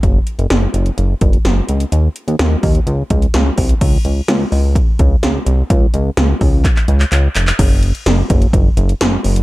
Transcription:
<<
  \new Staff \with { instrumentName = "Analog synth bass" } { \clef bass \time 4/4 \key ges \lydian \tempo 4 = 127 ges,,8 r16 ges,,16 ges,,8 ges,,8 ges,,8 ges,,8 ges,,8 des,8 | ees,8 r16 ees,16 ees,8 ees,8 des,8 des,8 des,8 c,8 | des,8 des,8 des,8 des,8. r16 des,8 des,8 c,8 | des,8 des,8 des,8 des,8. r16 des,8 des,8 f,,8 |
ges,,4 ges,,8 ges,,8 ges,,8 ges,,8 ges,,8 ges,,8 | }
  \new DrumStaff \with { instrumentName = "Drums" } \drummode { \time 4/4 <hh bd>8 hh16 hh16 <hh sn>8 hh16 hh16 hh8 <hh bd>16 hh16 <hh sn>8 hh16 hh16 | hh8 hh16 hh16 <hh sn>8 <hho bd>16 hh16 hh8 <hh bd>16 hh16 <hh sn>8 <hho bd>16 hh16 | <cymc hh bd>8 hh8 <hh sn>8 hho8 <hh bd>8 <hh bd>8 <hh sn>8 hh8 | <hh bd>8 hh8 <hh sn>8 <hho bd>8 <hc hh bd>16 hc16 hh16 hc16 <hc hh>8 <hc hh>16 hc16 |
<cymc hh bd>8 hh16 hh16 <hh sn>8 <hh bd>16 hh16 <hh bd>8 hh16 hh16 <hh sn>8 hho16 hh16 | }
>>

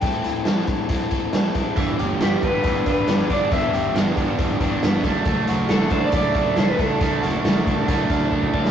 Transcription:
<<
  \new Staff \with { instrumentName = "Clean electric guitar" } { \time 4/4 \key d \mixolydian \tempo 4 = 138 g''4. r2 r8 | r4 g'8 b'4 b'4 d''8 | e''4 r2. | r4 a'8 c''16 d''16 d''4 c''16 b'16 a'8~ |
a'2. r4 | }
  \new Staff \with { instrumentName = "Overdriven electric guitar" } { \time 4/4 \key d \mixolydian <a, e c' e' a'>8 <c' e' a'>8 <a, e c' e' a'>8 <c' e' a'>8 <e c' e' a'>8 <a, e c' e' a'>8 <e c' e' a'>8 <c' e' a'>8 | <g, d g b d' g'>8 <g b d' g'>8 <g, d g b d' g'>8 <g b d' g'>8 <g b d' g'>8 <g, d g b d' g'>8 <g b d' g'>8 <g b d' g'>8 | <g, d g b d' g'>8 <g b d' g'>8 <g, d g b d' g'>8 <g b d' g'>8 <g b d' g'>8 <g, d g b d' g'>8 <g b d' g'>8 <fis a d' a'>8 | <fis a d' a'>8 <a d' a'>8 <fis a d' a'>8 <a d' a'>8 <fis a d' a'>8 <fis a d' a'>8 <fis a d' a'>8 <a d' a'>8 |
<fis a d' a'>8 <a d' a'>8 <fis a d' a'>8 <a d' a'>8 <fis a d' a'>8 <fis a d' a'>8 <fis a d' a'>8 <a d' a'>8 | }
  \new Staff \with { instrumentName = "Overdriven electric guitar" } { \time 4/4 \key d \mixolydian r1 | e8 g'8 b8 d'8 e8 d'8 b8 d'8 | e8 g'8 b8 d'8 e8 d'8 b8 a8 | a8 fis'8 a8 d'8 a8 d'8 a8 d'8 |
a8 fis'8 a8 d'8 a8 d'8 a8 d'8 | }
  \new Staff \with { instrumentName = "Picked electric bass" } { \clef bass \time 4/4 \key d \mixolydian r1 | g,,8 g,,8 g,,8 g,,8 g,,8 g,,8 g,,8 g,,8 | g,,8 g,,8 g,,8 g,,8 g,,8 g,,8 g,,8 fis,,8 | fis,,8 fis,,8 fis,,8 fis,,8 fis,,8 fis,,8 fis,,8 fis,,8 |
fis,,8 fis,,8 fis,,8 fis,,8 fis,,8 fis,,8 fis,,8 fis,,8 | }
  \new DrumStaff \with { instrumentName = "Drums" } \drummode { \time 4/4 <hh bd>8 hh8 <hh sn>8 <hh bd>8 <hh bd>8 <hh bd>8 <hh sn>8 <hh bd>8 | <hh bd>8 hh8 <hh sn>8 <hh bd>8 <hh bd>8 <hh bd>8 <hh sn>16 sn16 <hh bd>8 | <hh bd>8 hh8 <hh sn>8 <hh bd>8 <hh bd>8 <hh bd>8 <hh sn>8 <hh bd>8 | <hh bd>8 hh8 <hh sn>8 <hh bd>8 <hh bd>8 <hh bd>8 <hh sn>8 <hh bd>8 |
<hh bd>8 hh8 <hh sn>8 <hh bd>8 <hh bd>8 <hh bd>8 bd16 bd16 bd16 sn16 | }
>>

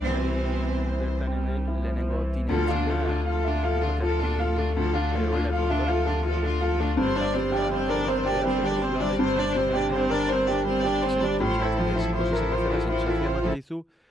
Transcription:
<<
  \new Staff \with { instrumentName = "Violin section" } { \time 6/8 \key d \minor \tempo 4. = 54 c''4. r4. | a'16 f'16 a'16 f'16 a'16 f'16 a'16 f'16 a'16 f'16 a'16 f'16 | a'16 f'16 a'16 f'16 a'16 f'16 a'16 f'16 a'16 f'16 a'16 f'16 | c''16 d''16 c''16 d''16 c''16 d''16 c''16 d''16 c''16 d''16 c''16 d''16 |
c''16 d''16 c''16 d''16 c''16 d''16 c''16 d''16 c''16 d''16 c''16 d''16 | c''16 a'16 c''16 a'16 c''16 a'16 c''16 a'16 c''16 a'16 c''16 a'16 | }
  \new Staff \with { instrumentName = "Upright piano" } { \time 6/8 \key d \minor <c, c''>8 c'8 c''8 c'8 e'8 c''8 | d,16 f''16 a16 f'16 f''16 e''16 f''16 a'16 f'16 a'16 f''16 a16 | d,16 f''16 a16 f'16 f''16 e''16 f''16 a'16 f'16 a'16 f''16 a16 | g,16 c''16 g16 g'16 c''16 bes'16 c''16 g'16 g16 g'16 c''16 g16 |
g,16 c''16 g16 g'16 c''16 bes'16 c''16 g'16 g16 g'16 c''16 g16 | a,16 c''16 f16 e'16 c''16 bes'16 c''16 f'16 e'16 f'16 c''16 f16 | }
  \new Staff \with { instrumentName = "Viola" } { \time 6/8 \key d \minor e4. g8 f8 e8 | f'16 d'16 f'16 d'16 f'16 d'16 f'16 d'16 f'16 d'16 f'16 d'16 | f'16 d'16 f'16 d'16 f'16 d'16 f'16 d'16 f'16 d'16 f'16 d'16 | c'16 d'16 c'16 d'16 c'16 d'16 c'16 d'16 c'16 d'16 c'16 d'16 |
c'16 d'16 c'16 d'16 c'16 d'16 c'16 d'16 c'16 d'16 c'16 d'16 | f'16 e'16 f'16 e'16 f'16 e'16 f'16 e'16 f'16 e'16 f'16 e'16 | }
  \new Staff \with { instrumentName = "Cello" } { \clef bass \time 6/8 \key d \minor c'4. r4. | f16 d16 f16 d16 f16 d16 f16 d16 f16 d16 f16 d16 | f16 d16 f16 d16 f16 d16 f16 d16 f16 d16 f16 d16 | g16 d16 g16 d16 g16 d16 g16 d16 g16 d16 g16 d16 |
g16 d16 g16 d16 g16 d16 g16 d16 g16 d16 g16 d16 | f16 e16 f16 e16 f16 e16 f16 e16 f16 e16 f16 e16 | }
  \new Staff \with { instrumentName = "Sub bass" } { \clef bass \time 6/8 \key d \minor c,2. | d,2.~ | d,2. | g,,2.~ |
g,,2. | a,,2. | }
>>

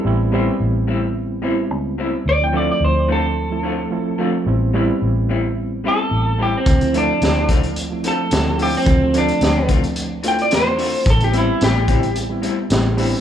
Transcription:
<<
  \new Staff \with { instrumentName = "Clean electric guitar" } { \time 4/4 \key a \minor \tempo 4 = 109 r1 | d''16 g''16 d''16 d''16 c''8 a'2 r8 | r2 r8 a'4 g'16 c'16~ | c'8 d'4 r4 a'4 g'16 c'16~ |
c'8 d'4 r4 g''16 d''16 c''4 | a'16 g'16 e'8 g'4 r2 | }
  \new Staff \with { instrumentName = "Reed electric piano" } { \time 4/4 \key a \minor <g b c' e'>8 <g b c' e'>2 <g b c' e'>4. | r16 <f a c' e'>16 <f a c' e'>4.~ <f a c' e'>16 <f a c' e'>8. <f a c' e'>8 <f a c' f'>8 | <g b c' e'>8 <g b c' e'>2 <g b c' e'>4. | r16 <f a c' e'>16 <f a c' e'>4.~ <f a c' e'>16 <f a c' e'>8. <f a c' e'>8 <f a c' e'>8 |
<f a c' f'>8 <f a c' d'>2 <a c' e' f'>4. | r16 <g b c' e'>16 <g b c' e'>4.~ <g b c' e'>16 <g b c' e'>8. <g b c' e'>8 <g b c' d'>8 | }
  \new Staff \with { instrumentName = "Clean electric guitar" } { \time 4/4 \key a \minor r8 <a, g c' e'>8 r8 <a, g c' e'>8 r8 <a, g c' e'>8 r8 <a, g c' e'>8 | r8 <d a c' f'>8 r8 <d a c' f'>8 r8 <d a c' f'>8 r8 <d a c' f'>8 | r8 <a, g c' e'>8 r8 <a, g c' e'>8 r8 <a, g c' e'>8 r8 <a, g c' e'>8 | r8 <d a c' f'>8 r8 <d a c' f'>8 r8 <d a c' f'>8 r8 <d a c' f'>8 |
r8 <d a c' f'>8 r8 <d a c' f'>8 r8 <d a c' f'>8 r8 <d a c' f'>8 | r8 <a, g c' e'>8 r8 <a, g c' e'>8 r8 <a, g c' e'>8 r8 <a, g c' e'>8 | }
  \new Staff \with { instrumentName = "Fingered electric bass" } { \clef bass \time 4/4 \key a \minor a,,4 a,,2 cis,4 | d,4 d,2 bes,,4 | a,,4 a,,2 a,,4 | d,4 d,2 d,4 |
d,4 d,2 e,4 | a,,4 a,,2 a,,4 | }
  \new DrumStaff \with { instrumentName = "Drums" } \drummode { \time 4/4 r4 r4 r4 r4 | r4 r4 r4 r4 | r4 r4 r4 r4 | <hh bd>16 hh16 hh8 <hh sn>8 <hh bd>16 hh16 hh8 hh8 <hh sn>8 hho8 |
<hh bd>8 hh16 hh16 <hh sn>8 <hh bd>16 hh16 hh8 hh16 hh16 <hh sn>8 hho8 | <hh bd>16 hh16 hh8 <hh sn>8 <hh bd>16 hh16 hh8 hh8 <hh sn>8 hho8 | }
>>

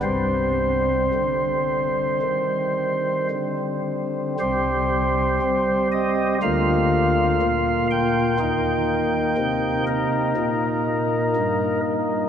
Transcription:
<<
  \new Staff \with { instrumentName = "Pipe organ" } { \time 4/4 \key c \minor \tempo 4 = 60 c''2. r4 | c''4. ees''8 f''4. g''8~ | g''4. bes'2 r8 | }
  \new Staff \with { instrumentName = "Pipe organ" } { \clef bass \time 4/4 \key c \minor << { <g c'>1 | <g g'>2 <bes f'>2 | <bes ees'>1 | } \\ { <c, c>4 d4 ees4 d4 | <c, c>4 c'4 <d, d>4 bes,4 | <ees, ees>4 c4 bes,4 g,4 | } >> }
>>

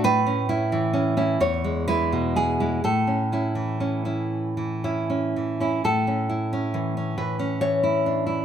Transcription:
\new Staff \with { instrumentName = "Nylon-string guitar" } { \time 6/8 \key a \major \tempo 4. = 43 << { b'4. cis''8 b'8 gis'8 | a'2~ a'8 r8 | a'4. b'8 cis''4 | } \\ { a,16 cis'16 <cis' e'>16 e16 cis'16 <cis' e'>16 e,16 gis16 <gis e'>16 b,16 gis16 <gis e'>16 | a,16 cis'16 <cis' e'>16 e16 cis'16 <cis' e'>8 e16 <cis' e'>16 cis'16 e16 <cis' e'>16 | a,16 cis'16 e'16 cis'16 e16 cis'16 e16 cis'16 e16 e'16 d'16 e'16 | } >> }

